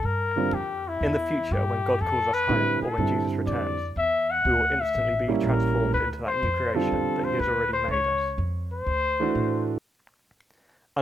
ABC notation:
X:1
M:4/4
L:1/8
Q:"Swing" 1/4=122
K:Ddor
V:1 name="Trumpet"
_B2 G E3 G2 | A B2 A2 z d2 | e ^f2 e2 z _B2 | B c2 A2 c B c |
_d2 z c4 z |]
V:2 name="Grand piano"
z [D,G,CF] z6 | z2 [D,G,CE] z [D,G,CE]3 z | z4 z [G,_B,^CE]3 | z3 [D,G,CF]3 z2 |
z4 z [E,A,D^F]3 |]
V:3 name="Upright bass" clef=bass
G,,2 F,,2 E,,2 G,,2 | F,,2 A,, z G,,2 F,,2 | E,,2 D,,2 A,,,2 _B,,,2 | D,,2 F,,2 E,,2 D,,2 |
_D,,2 F,,2 =D,,2 A,,2 |]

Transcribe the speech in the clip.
In the future, when God calls us home or when Jesus returns, we will instantly be transformed into that new creation that He has already made us. I